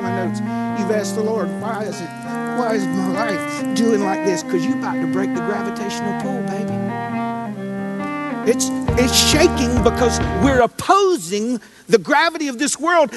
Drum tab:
SD |--------|--------|--------|--------|
FT |--------|--------|--------|--------|
BD |--------|--------|--------|--------|

SD |--------|--o---o-|
FT |--------|o---o--o|
BD |--------|o-o-o-o-|